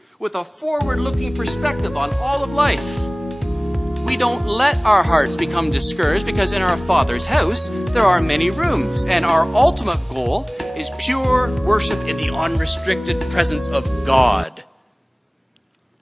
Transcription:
0.79 C#2 F#3 B3 E4 G#4, kick, ride
1.14 kick
1.35 ride
1.46 G#1 B4, cross-stick, hi-hat pedal, ride
1.79 kick, cross-stick
1.91 C#5
2.00 ride
2.11 B1, kick, ride
2.34 cross-stick
2.40 F#3 B3 A4
2.44 E4 A#4 C#5
2.65 kick, cross-stick, ride
2.77 G#1 G#4, cross-stick, hi-hat pedal, ride
2.97 kick
3.31 ride
3.40 C#2 F3 A#3 D#4 F4 G#4, kick, ride
3.75 kick
3.96 ride
4.07 F2, cross-stick, hi-hat pedal, ride
4.40 kick
4.61 ride
4.73 D#2, kick, ride
4.95 cross-stick
5.03 F3 A#3 D#4 A#4, kick
5.26 cross-stick, ride
5.38 C#2, cross-stick, hi-hat pedal, ride
5.71 kick
5.91 muted upright bass stroke, ride
6.01 F#1 F#3 B3 E4 G#4, kick, ride
6.36 kick
6.57 A#4, ride
6.68 E1, cross-stick, hi-hat pedal, ride
7.01 C#5, kick, cross-stick
7.22 ride
7.33 E2, kick, ride
7.55 cross-stick
7.64 F#3 B3 E4 F#4
7.87 D#5, kick, cross-stick, ride
7.99 C2, cross-stick, hi-hat pedal, ride
8.19 kick
8.33 C#5
8.52 ride
8.62 B1 G#3 C#4 F#4 B4 C#5, kick, ride
8.96 kick
9.17 A#4, ride
9.29 C#2, cross-stick, hi-hat pedal, ride
9.62 kick
9.83 ride
9.94 A#1, kick, ride
10.16 cross-stick
10.26 D#5, kick
10.47 B4, muted upright bass stroke, ride
10.59 D2 C#5 F#5, cross-stick, hi-hat pedal, ride
10.80 D#5
10.92 A#5, cross-stick
11.13 F#5, ride
11.24 C#2 F#3 B3 E4 G#4 C#5, kick, ride
11.57 kick
11.79 ride
11.90 B1, cross-stick, hi-hat pedal, ride
12.23 kick, cross-stick
12.44 ride
12.55 D#2 E5, kick, ride
12.77 cross-stick
12.87 F#3 B3 E4 B4
13.09 kick, cross-stick, ride
13.21 C#2, cross-stick, hi-hat pedal, ride
13.41 kick
13.55 C#5
13.74 ride
13.81 F3 C5
13.85 C#2 A#3 D#4 G4 C#5, kick, ride
13.94 G#4
14.18 D#5, kick
14.40 ride

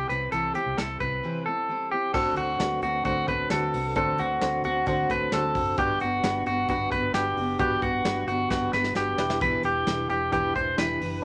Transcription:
0.08 C2 G3 C4 E4 B4 C5, closed hi-hat
0.32 C2 C3 E3 G3 C4 E4 A4 C5, closed hi-hat
0.54 G3 C4 E4 G4 C5, closed hi-hat
0.66 C2
0.77 C2 G3 C4 E4 A4 C5, snare, closed hi-hat
1.00 C2 G3 C4 E4 B4 C5, kick, closed hi-hat
1.23 C3 E3 G3 C4 E4 C5
1.46 G3 C4 E4 A4 C5
1.69 G3 C4 E4 C5
1.91 G3 C4 E4 G4 C5
2.14 D2 D3 C4 D4 F#4 A4 C5, kick, crash
2.36 D2 C4 F#4 A4, closed hi-hat
2.59 D2 D3 C4 D4 F#4 A4 B4, snare, closed hi-hat
2.82 D2 C4 F#4 A4, closed hi-hat
3.04 D2 D3 C4 D4 F#4 A4 C5, kick, closed hi-hat
3.27 D2 C4 F#4 A4 B4, kick, closed hi-hat
3.50 D2 D3 C4 D4 F#4 A4 B4, snare, closed hi-hat
3.73 C2 C4 F#4 A4, open hi-hat
3.96 D2 D3 C4 D4 F#4 A4 C5, kick, closed hi-hat
4.18 D2 C4 F#4 A4, closed hi-hat
4.41 D2 D3 C4 D4 F#4 A4 C5, snare, closed hi-hat
4.63 D2 C4 F#4 A4, closed hi-hat
4.86 D2 D3 C4 D4 F#4 A4 C5, kick, closed hi-hat
5.09 D2 C4 F#4 A4 B4, kick, closed hi-hat
5.32 D2 D3 C4 D4 F#4 A4 C5, snare, closed hi-hat
5.55 F#1 C4 F#4 A4, kick, open hi-hat
5.78 G1 G3 B3 D4 F#4 G4 B4, kick, closed hi-hat
6.00 G1 B3 D4 F#4, closed hi-hat
6.23 G1 G3 B3 D4 F#4 G4 B4, snare, closed hi-hat
6.46 G1 B3 D4 F#4, closed hi-hat
6.68 G1 G3 B3 D4 F#4 G4 B4, kick, closed hi-hat
6.92 G1 B3 D4 F#4 B4, kick, closed hi-hat
7.14 G1 G3 B3 D4 F#4 G4 B4, snare, closed hi-hat
7.37 F#1 B3 D4 F#4, open hi-hat
7.59 G1 G3 B3 D4 F#4 G4 B4, kick, closed hi-hat
7.82 G1 B3 D4 F#4, kick, closed hi-hat
8.04 G1 G3 B3 D4 F#4 G4 B4, snare, closed hi-hat
8.27 G1 B3 D4 F#4, closed hi-hat
8.50 G1 G3 B3 D4 F#4 G4 B4, kick, snare
8.73 G1 B3 D4 F#4 B4, snare
8.84 snare
8.95 G1 G3 B3 D4 F#4 G4 B4, snare
9.18 E1 E3 G3 D4 E4 G4 B4, snare
9.30 snare
9.41 E2 B2 E3 G3 D4 E4 B4, kick, closed hi-hat
9.63 E1 E3 G3 D4 E4 G4, closed hi-hat
9.86 E1 E3 G3 D4 E4 G4 B4, snare, closed hi-hat
10.09 E1 E3 G3 D4 E4 G4, closed hi-hat
10.32 E1 E2 B2 E3 G3 D4 E4 G4 B4, kick, closed hi-hat
10.55 E1 E3 G3 D4 E4 C5, kick, closed hi-hat
10.77 E1 E3 G3 D4 E4 G4 B4, snare, closed hi-hat
11.00 F#1 E3 G3 D4 E4, open hi-hat

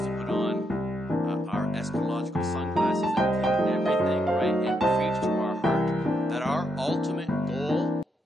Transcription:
Already playing: C2 G4 A4 D#5
0.28 F3 G3 A3 D#4
0.70 C2
1.09 E3 A#3 C4 D4
1.53 G1
1.94 E3 A#3 C4 D4
2.35 F2
2.75 F3 G3 A3 D#4 A#5
3.03 A5
3.17 C2 C5 D#5 G5
3.44 C5 D#5 G5
3.59 F3 G3 A3 D#4
3.85 A4 C5 D#5
3.99 F#2
4.27 A4 C5 F5
4.41 F#3 A3 D#4
4.67 F#5
4.81 C2 C5 D#5 A5
5.22 F#3 A3 D#4
5.64 C2 E3 A#4 E5 G5
6.05 E3 A#3 C4 D4
6.45 G1
6.87 E3 A#3 C4 D4
7.28 G1
7.69 E3 A#3 C4 D4

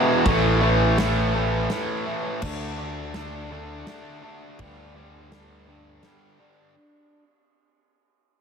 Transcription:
Already playing: E2 B2 E3
0.26 A1 A2 E3 A3, kick, ride
0.62 A2 E3 A3
0.98 A2 E3 A3, snare, ride
1.35 A2 E3 A3
1.70 A2 E3 A3, snare, ride
2.06 A2 E3 A3
2.42 D2 D3 A3 D4, kick, crash
2.79 D3 A3 D4
3.14 D3 A3 D4, snare, ride
3.50 D3 A3 D4
3.87 D3 A3 D4, snare, ride
4.23 D3 A3 D4
4.59 D2 G2 D3 G3, kick, ride
4.95 G2 D3 G3
5.32 G2 D3 G3, snare, ride
5.67 G2 D3 G3
6.03 G2 D3 G3, snare, ride
6.39 G2 D3 G3

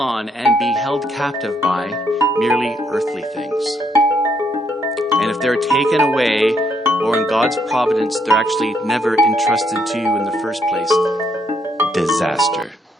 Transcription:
Already playing: C#5 E5
0.45 C#4 G#5
0.61 C#5
0.76 E5
0.90 G#4
1.04 C#4
1.19 C#5
1.34 E5
1.48 G#4
1.63 C#4 C#6
1.78 C#5
1.92 E5
2.07 G#4
2.21 D4 B5
2.36 A4
2.50 F#5 A5
2.65 D5
2.79 D4
2.93 A4
3.07 F#5
3.23 D5
3.37 D4
3.51 A4
3.66 F#5
3.80 D5
3.95 D4 G#5
4.11 B4
4.25 E5
4.39 G#4
4.54 D4
4.69 B4
4.83 E5
4.98 G#4
5.12 D4 C#6
5.26 B4
5.40 E5
5.55 G#4
5.70 C#4 B5
5.85 A4
5.99 E5 A5
6.13 C#5
6.27 C#4
6.42 A4
6.57 E5
6.71 C#5
6.86 C#4 C#6
7.00 A4
7.13 E5 E6
7.29 C#5
7.43 D4 F#5
7.57 B4
7.71 A5
7.86 A4
8.00 D4
8.15 B4
8.30 A5 B5
8.45 A4
8.60 D4
8.75 B4
8.89 A5
9.03 A4
9.18 E4 G#5
9.33 D5
9.47 F#5 G#5
9.61 B4
9.76 E4 E6
9.90 D5
10.05 G#5
10.19 B4
10.34 E4
10.47 D5
10.62 G#5
10.76 B4
10.90 A4 C#6
11.05 C#5
11.20 E5
11.34 C#5
11.49 D4
11.65 D5
11.80 F#5 D6
11.94 A4
12.09 E4 C#6
12.24 D5
12.38 G#5 B5
12.53 B4

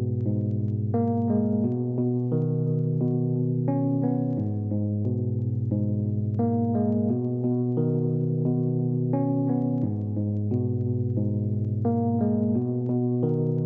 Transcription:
Already playing: G#2 B2
0.26 G#2
0.94 A#3
1.30 G#3
1.64 B2
1.98 B2
2.32 D#3
3.01 B2
3.68 C#4
4.03 B3
4.37 G#2
4.71 G#2
5.05 B2
5.71 G#2
6.39 A#3
6.75 G#3
7.10 B2
7.44 B2
7.77 D#3
8.46 B2
9.13 C#4
9.49 B3
9.83 G#2
10.17 G#2
10.51 B2
11.17 G#2
11.85 A#3
12.21 G#3
12.55 B2
12.90 B2
13.23 D#3

